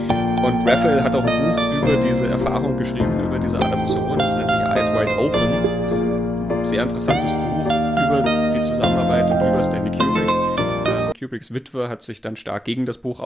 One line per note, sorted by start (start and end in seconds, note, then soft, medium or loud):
0.00 0.09 A#3 medium
0.00 0.09 F4 medium
0.00 0.09 D5 medium
0.00 0.11 F5 medium
0.00 0.10 A#5 medium
0.09 1.79 A#1 medium
0.09 1.79 A#2 medium
0.09 0.55 A#3 medium
0.09 0.56 F4 medium
0.09 0.55 A4 medium
0.09 0.56 D5 medium
0.09 0.36 G5 loud
0.38 0.67 G5 medium
0.66 1.05 A#3 medium
0.66 1.05 F4 medium
0.66 1.05 A4 medium
0.66 1.06 D5 medium
0.66 1.27 F5 loud
1.23 1.81 A#3 medium
1.23 1.83 F4 medium
1.23 1.83 A4 medium
1.23 1.83 D5 medium
1.28 1.56 D#5 medium
1.57 1.86 D5 medium
1.82 2.95 C2 medium
1.82 2.95 C3 medium
1.82 2.29 A#3 medium
1.82 2.29 E4 medium
1.82 2.29 G4 medium
1.82 2.29 C5 medium
1.87 2.68 C5 medium
2.41 2.80 A#3 medium
2.41 2.80 E4 medium
2.41 2.80 G4 medium
2.41 2.80 C5 medium
2.99 3.54 F1 medium
2.99 3.54 F2 medium
2.99 3.57 A3 medium
2.99 3.57 D#4 medium
2.99 3.58 F4 medium
2.99 3.58 C5 medium
3.58 5.30 A1 medium
3.58 5.30 A2 medium
3.58 4.05 A3 medium
3.58 4.05 D#4 medium
3.58 4.05 G4 medium
3.58 4.05 C5 medium
3.58 4.19 G5 loud
3.89 5.59 G4 soft
4.16 4.56 A3 medium
4.16 4.56 D#4 medium
4.16 4.56 G4 medium
4.16 4.56 C5 medium
4.16 4.47 F5 medium
4.49 4.76 F5 medium
4.75 5.33 A3 medium
4.75 5.33 D#4 medium
4.75 5.33 G4 medium
4.75 5.33 C5 medium
4.75 5.06 D#5 medium
5.07 5.36 C5 medium
5.34 7.05 A#1 medium
5.34 7.05 A#2 medium
5.34 5.80 A#3 medium
5.34 5.80 F4 medium
5.34 5.80 G#4 medium
5.34 6.17 D5 medium
5.34 5.80 D5 medium
5.64 7.34 G#4 soft
5.91 6.31 A#3 medium
5.91 6.31 F4 medium
5.91 6.31 G#4 medium
5.91 6.31 D5 medium
6.49 7.06 A#3 medium
6.49 7.08 F4 medium
6.49 7.08 G#4 medium
6.49 7.07 D5 medium
7.08 8.78 D#2 medium
7.08 8.78 D#3 medium
7.08 7.54 A#3 medium
7.08 7.54 D#4 medium
7.08 7.55 G4 medium
7.08 7.55 D5 medium
7.08 7.69 G5 loud
7.65 8.05 A#3 medium
7.65 8.05 D#4 medium
7.65 8.05 G4 medium
7.65 8.05 D5 medium
7.70 7.96 F5 medium
7.97 8.23 F5 medium
8.23 8.82 A#3 medium
8.23 8.81 D#4 medium
8.23 8.82 G4 medium
8.23 8.82 A#4 medium
8.23 8.79 D#5 medium
8.82 10.54 F1 medium
8.82 10.54 F2 medium
8.82 9.29 A3 medium
8.82 9.29 D#4 medium
8.82 9.29 F4 medium
8.82 9.29 C5 medium
8.82 9.96 F5 medium
9.11 10.83 D#5 medium
9.31 11.00 G5 soft
9.40 9.80 A3 medium
9.40 9.80 D#4 medium
9.40 9.80 F4 medium
9.40 10.83 C5 medium
9.40 9.80 C5 medium
9.99 10.58 A3 medium
9.99 10.58 D#4 medium
9.99 10.57 F4 medium
9.99 10.58 C5 medium
9.99 10.15 C5 medium
10.15 10.30 A4 medium
10.28 10.57 C5 medium
10.58 11.12 A#1 medium
10.58 11.12 A#2 medium
10.58 11.05 G3 medium
10.58 11.05 D4 medium
10.58 11.05 F4 medium
10.58 11.05 A#4 medium
10.58 10.85 D5 medium
10.86 11.12 G4 medium
10.86 11.12 D#5 medium
11.07 11.12 A#4 soft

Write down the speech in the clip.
und Raphael hat auch ein Buch über diese Erfahrung geschrieben, über diese Adaption. Es nennt sich Eyes Wide Open. Das ist ein sehr interessantes Buch über die Zusammenarbeit und über Stanley Kubrick. Ähm, Kubricks Witwer hat sich dann stark gegen das Buch mhm.